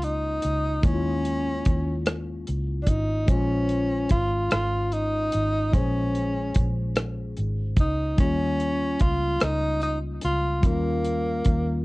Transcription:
Already playing: C#2 G#3 A#3 C#4 F4
0.02 D#4, closed hi-hat
0.42 C#2, closed hi-hat
0.82 D#2 G#3 A#3 C#4, kick, closed hi-hat
0.87 E4
0.94 F4
1.25 closed hi-hat
1.65 D#2, kick, closed hi-hat
2.06 cross-stick, closed hi-hat
2.47 C#2, closed hi-hat
2.83 D4, closed hi-hat
2.87 G#1 D#4, kick
3.26 A#1 G#3 C#4 C5, kick, closed hi-hat
3.32 F4
3.69 closed hi-hat
4.09 G#1 F4, kick, closed hi-hat
4.51 G#1 F4, cross-stick, closed hi-hat
4.92 D#4, closed hi-hat
5.32 G#1, closed hi-hat
5.71 A#1 G#3 C#4 C5, kick, closed hi-hat
5.77 G#4
6.15 closed hi-hat
6.54 A#1, kick, closed hi-hat
6.96 cross-stick, closed hi-hat
7.37 G#1, closed hi-hat
7.77 C#2 D#4, kick, closed hi-hat
8.17 D#2 G3 A#3 C#4, kick, closed hi-hat
8.22 F4
8.60 closed hi-hat
9.00 C#2 F4, kick, closed hi-hat
9.40 C#2 D#4, cross-stick, closed hi-hat
9.82 D#4, closed hi-hat
10.22 C#2 F4, closed hi-hat
10.61 D#2 G3 A#3 C#4, kick, closed hi-hat
10.66 A#3 F4
11.05 closed hi-hat
11.45 D#2, kick, closed hi-hat

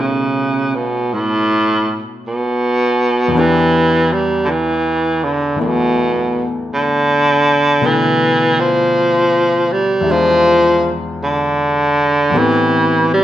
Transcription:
Already playing: B2 F#3 A3 C#4 D#4
0.00 C#3
0.75 B2
1.13 A2
2.27 B2
3.28 E2 E3
3.34 B3 D4
3.39 E3 G4
4.13 G3
4.45 D3 E3
5.23 D3
5.56 E3 A3 B3 E4
5.61 B2
6.74 D3
7.81 B2 D3 A3 D4 B4
7.86 E3
8.60 F3
9.72 G3
10.01 E2 E4
10.06 G#3 D4
10.11 F3 F4
11.23 D3
12.30 A2 E3 B3 C4
12.34 E3 G4
13.14 G3

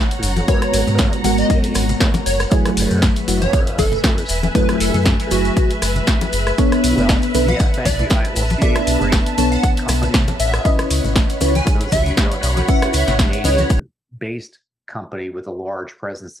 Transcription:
Already playing: C#5 F#5 A#5
0.11 closed hi-hat, maracas
0.23 F#1, open hi-hat, maracas
0.36 closed hi-hat, high conga, maracas
0.48 G#3 B3 F#4 B4 C#5, kick, closed hi-hat, maracas
0.62 cross-stick, closed hi-hat, maracas
0.73 G#1, open hi-hat, maracas
0.87 G#2, low conga, maracas
0.98 kick, snare, closed hi-hat, maracas
1.13 closed hi-hat, maracas
1.24 G#1 G#3 B3 F#4 A#4 F#5, open hi-hat, muted conga, maracas
1.38 D#5, closed hi-hat, maracas
1.50 kick, closed hi-hat, low conga, maracas
1.64 closed hi-hat, maracas
1.75 G#1, cross-stick, open hi-hat, muted conga, maracas
1.89 closed hi-hat, low conga, maracas
2.00 kick, snare, closed hi-hat, maracas
2.14 closed hi-hat, muted conga, high conga, maracas
2.26 F#1 C#5, open hi-hat, maracas
2.40 cross-stick, closed hi-hat, maracas
2.51 F#3 A3 E4 G#4 B4, kick, closed hi-hat, maracas
2.65 cross-stick, closed hi-hat, maracas
2.77 F#1, open hi-hat, maracas
2.89 F#2 E5, low conga, maracas
3.02 kick, snare, closed hi-hat, maracas
3.16 closed hi-hat, maracas
3.28 F#1 F#3 A3 E4 F#4, open hi-hat, muted conga, maracas
3.41 C#5, closed hi-hat, high conga, maracas
3.53 kick, closed hi-hat, maracas
3.67 closed hi-hat, maracas
3.74 G#5
3.78 F#1 A4, kick, open hi-hat, high conga, maracas
3.92 closed hi-hat, low conga, maracas
4.04 kick, snare, closed hi-hat, muted conga, maracas
4.18 closed hi-hat, maracas
4.29 E1, open hi-hat, maracas
4.43 closed hi-hat, high conga, maracas
4.55 F#3 A3 E4 A4 B4, kick, closed hi-hat, maracas
4.69 cross-stick, closed hi-hat, maracas
4.80 F#1 A4, open hi-hat, maracas
4.94 F#2, closed hi-hat, low conga, maracas
5.05 kick, snare, closed hi-hat, maracas
5.20 closed hi-hat, maracas
5.31 F#1 F#3 A3 E4 F#4 G#4, open hi-hat, muted conga, maracas
5.45 closed hi-hat, maracas
5.57 kick, closed hi-hat, low conga, maracas
5.70 closed hi-hat, maracas
5.82 F#1, cross-stick, open hi-hat, muted conga, maracas
5.96 closed hi-hat, low conga, maracas
6.07 kick, snare, closed hi-hat, maracas
6.21 closed hi-hat, muted conga, high conga, maracas
6.33 F#1, open hi-hat, maracas
6.47 cross-stick, closed hi-hat, maracas
6.58 B3 D4 A4 C#5, kick, closed hi-hat, maracas
6.72 cross-stick, closed hi-hat, maracas
6.84 B1, open hi-hat, maracas
6.98 F#1, low conga, maracas
7.09 kick, snare, closed hi-hat, maracas
7.22 closed hi-hat, maracas
7.34 B1 B3 D4 A4 B4, open hi-hat, muted conga, maracas
7.48 F#5, closed hi-hat, high conga, maracas
7.59 kick, closed hi-hat, maracas
7.65 A5
7.74 closed hi-hat, maracas
7.85 B1 D5, kick, open hi-hat, high conga, maracas
7.99 closed hi-hat, low conga, maracas
8.10 kick, snare, closed hi-hat, muted conga, maracas
8.24 closed hi-hat, maracas
8.36 A1, open hi-hat, maracas
8.50 closed hi-hat, high conga, maracas
8.61 B3 D4 A4 D5 E5, kick, closed hi-hat, maracas
8.76 cross-stick, closed hi-hat, maracas
8.87 B1, open hi-hat, maracas
9.01 F#1, low conga, maracas
9.12 kick, snare, closed hi-hat, maracas
9.26 closed hi-hat, maracas
9.38 B1 B3 D4 A4 C#5 A5, open hi-hat, muted conga, maracas
9.52 F#5, closed hi-hat, maracas
9.63 kick, closed hi-hat, low conga, maracas
9.77 closed hi-hat, maracas
9.88 B1, cross-stick, open hi-hat, muted conga, maracas
10.03 closed hi-hat, low conga, maracas
10.14 kick, snare, closed hi-hat, maracas
10.28 closed hi-hat, muted conga, high conga, maracas
10.40 A1 E5, open hi-hat, maracas
10.54 cross-stick, closed hi-hat, maracas
10.65 C#4 E4 B4 C#5 D#5, kick, closed hi-hat, maracas
10.79 cross-stick, closed hi-hat, maracas
10.91 C#2, open hi-hat, maracas
10.97 F#5
11.03 G#1 B5, low conga, maracas
11.16 kick, snare, closed hi-hat, maracas
11.29 closed hi-hat, maracas
11.41 C#2 C#4 E4 B4 C#5, open hi-hat, muted conga, maracas
11.55 G#5, closed hi-hat, high conga, maracas
11.67 kick, closed hi-hat, maracas
11.81 closed hi-hat, maracas
11.92 C#2 E5, kick, open hi-hat, high conga, maracas
12.06 closed hi-hat, low conga, maracas
12.17 kick, snare, closed hi-hat, muted conga, maracas
12.32 closed hi-hat, maracas
12.43 B1, open hi-hat, maracas
12.57 closed hi-hat, high conga, maracas
12.68 C#4 E4 B4 E5 F#5, kick, closed hi-hat, maracas
12.82 cross-stick, closed hi-hat, maracas
12.93 C#2 E5, open hi-hat, maracas
13.07 G#1, snare, closed hi-hat, low conga, maracas
13.19 kick, snare, closed hi-hat, maracas
13.33 closed hi-hat, maracas
13.44 C#2 C#4 E4 B4 C#5 D#5, open hi-hat, muted conga, maracas
13.58 closed hi-hat, high conga, maracas
13.70 kick, closed hi-hat, low conga, maracas

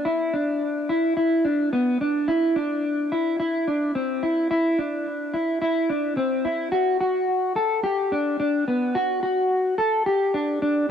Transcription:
0.05 E4
0.34 D4
0.89 E4
1.17 E4
1.45 D4
1.73 B3
2.01 D4
2.28 E4
2.56 D4
3.12 E4
3.40 E4
3.67 D4
3.95 C4
4.23 E4
4.51 E4
4.78 D4
5.34 E4
5.62 E4
5.90 D4
6.17 C4
6.45 E4
6.72 F#4
7.01 F#4
7.56 A4
7.84 G4
8.12 D4
8.40 D4
8.68 B3
8.95 F#4
9.23 F#4
9.78 A4
10.06 G4
10.34 D4
10.62 D4

